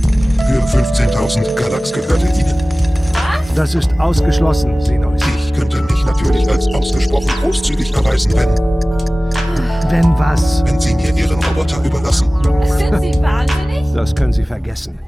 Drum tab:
HH |xxx---|x-xx-x|x-xx-x|x-xx-x|
CP |------|---x--|---x--|---x--|
BD |o-o---|o-o--o|o-o--o|o-o--o|

HH |x-xx-x|x-xx-x|x-xx-x|
CP |---x--|---x--|---x--|
BD |o----o|o-o--o|o-o--o|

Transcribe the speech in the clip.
Für 15.000 Galax gehört er Ihnen. Was? Das ist ausgeschlossen, Sinois. Ich könnte mich natürlich als ausgesprochen großzügig erweisen, wenn, Wenn was? wenn Sie mir Ihren Roboter überlassen. Sind Sie wahnsinnig? Das können Sie vergessen.